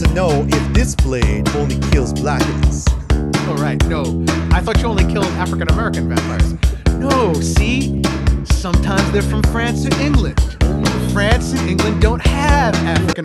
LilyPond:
<<
  \new Staff \with { instrumentName = "Picked electric bass" } { \clef bass \time 4/4 \key b \dorian \tempo 4 = 128 cis,2 r8 cis,8 cis,4 | d,2 r8 d,8 d,4 | e,2 e,8 e,8 e,4 | e,2 r8 e,8 e,4 |
cis,2 r8 cis,8 cis,4 | d,2 r8 d,8 b,,4 | e,2 e,8 e,8 e,4 | }
  \new DrumStaff \with { instrumentName = "Drums" } \drummode { \time 4/4 <hh bd>8 <hh sn>8 <hh sn>8 <hh bd>8 <hh bd>8 <hh bd>8 <hh sn>8 hh16 sn16 | <hh bd>8 hh8 <hh sn>8 <hh bd>8 <hh bd>8 <hh bd>8 <hh sn>8 hh8 | <hh bd>8 hh8 <hh sn>8 <hh bd>8 <hh bd>8 <hh bd>8 <hh sn>8 hh8 | <hh bd>8 hh8 <hh sn>8 <hh bd>8 <hh bd>8 <hh bd>8 <hh sn>8 hh8 |
<hh bd>8 hh8 <hh sn>8 <hh bd>8 <hh bd>8 <hh bd>8 <hh sn>8 hh8 | <hh bd>8 hh8 <hh sn>8 <hh bd>8 <hh bd>8 <hh bd>8 <hh sn>8 hh8 | <hh bd>8 <hh sn>8 <hh sn>8 <hh bd>8 <hh bd>8 <hh bd>8 sn8 toml16 sn16 | }
>>